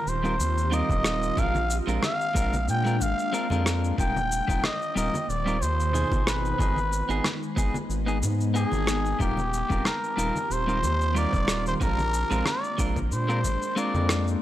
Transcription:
Already playing: D#3 C4 F4 G4 A#4
0.07 D#1 C5, shaker
0.23 G3 C4 D#4 F4 A#4, shaker
0.39 D#2, high conga, shaker
0.58 shaker
0.71 G3 C4 D#4 F4 A#4 D#5, shaker
0.89 D#1, kick, high conga, shaker
1.04 cross-stick, shaker
1.23 shaker
1.37 A#1 G#3 A#3 C4 D4 F4 A#4 F5, kick, low conga, shaker
1.55 high conga, shaker
1.70 shaker
1.87 A#1 G#3 C4 D4 F4 A#4, shaker
2.03 F5, cross-stick, high conga, shaker
2.21 shaker
2.34 A#1 G#3 C4 D4 F4 A#4, kick, shaker
2.53 high conga, shaker
2.68 A#2 G5, shaker
2.85 G#3 C4 D4 F4 A#4, shaker
3.00 G#1 F5, high conga, low conga, shaker
3.19 shaker
3.32 G#3 C4 D4 F4 A#4, shaker
3.50 F2 G#3 C4 D4 F4 A#4, high conga, shaker
3.66 cross-stick, shaker
3.84 shaker
3.98 D#1 D#3 G3 C4 D#4 F4 A#4 C5 G5, kick, low conga, shaker
4.16 high conga, shaker
4.32 shaker
4.48 D#1 G3 C4 D#4 F4 A#4, kick, shaker
4.63 D#5, cross-stick, high conga, shaker
4.82 shaker
4.95 D#1 G3 C4 D#4 F4 A#4 D#5, shaker
5.14 high conga, shaker
5.29 D#1 D5, shaker
5.46 G3 C4 D#4 F4 A#4, shaker
5.61 D#2 C5, high conga, shaker
5.80 shaker
5.93 B2 D#4 G#4, shaker
6.12 G#1, kick, high conga, shaker
6.26 G#3 B3 D#4 B4, cross-stick, shaker
6.45 shaker
6.58 G#1 B3 D#4 G#4, kick, low conga, shaker
6.76 high conga, shaker
6.93 shaker
7.09 G#1 B3 D#4 G#4, shaker
7.24 cross-stick, high conga, shaker
7.43 shaker
7.56 G#1 B3 D#4 G#4, kick, shaker
7.74 high conga, shaker
7.89 G#1, shaker
8.06 B3 D#4 G#4, shaker
8.22 G#2, high conga, low conga, shaker
8.41 shaker
8.54 B3 D#4 G#4, shaker
8.72 G#1, high conga, shaker
8.87 cross-stick, shaker
9.06 shaker
9.19 D#1 D#3 G3 C4 D#4 F4 G4 A#4, kick, low conga, shaker
9.37 high conga, shaker
9.53 shaker
9.69 D#1 G3 C4 D#4 F4 A#4, kick, shaker
9.85 A#4, cross-stick, high conga, shaker
10.04 shaker
10.17 D#1 G3 C4 D#4 F4 A#4, shaker
10.36 high conga, shaker
10.50 D#1 C5, shaker
10.67 G3 C4 D#4 F4 A#4, shaker
10.83 D#2, high conga, shaker
11.01 shaker
11.15 G3 C4 D#4 F4 A#4 D5, shaker
11.33 D#1, kick, high conga, shaker
11.48 cross-stick, shaker
11.66 C5, shaker
11.80 A#1 G#3 A#3 C4 D4 F4 A#4, kick, low conga, shaker
11.98 high conga, shaker
12.14 shaker
12.30 A#1 G#3 C4 D4 F4 A#4, low conga, shaker
12.46 D5, cross-stick, high conga, shaker
12.64 shaker
12.78 A#1 G#3 C4 D4 F4 A#4, kick, shaker
12.96 kick, high conga, shaker
13.11 A#2 C5, shaker
13.28 G#3 C4 D4 F4 A#4, shaker
13.44 G#1, high conga, low conga, shaker
13.62 shaker
13.76 G#3 C4 D4 F4 A#4 D5, shaker
13.94 F2, high conga, shaker
14.09 cross-stick, shaker
14.28 shaker

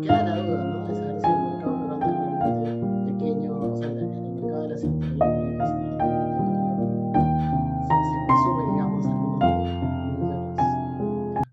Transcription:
Already playing: D#3 C4 D#4
0.09 G#2 F5
0.48 F3
0.89 G#3
1.24 F3 G#5
1.66 C4
2.01 F3 G5
2.41 A#2 F5
2.82 G3
3.21 A#3
3.62 A#2
4.01 F3
4.42 A#3
4.83 D#2
5.21 A#2 D#5
5.60 D#3 F5
6.00 A#2 G5
6.39 G3
6.78 A#2
7.14 D#2 G5
7.53 C3
7.90 D#3 A#5
8.29 C3 C6
8.67 G3
9.05 C3
9.41 F2 F5
9.82 C3
10.21 F3
10.58 C3 G#5
11.00 G#3
11.36 C3 G#5

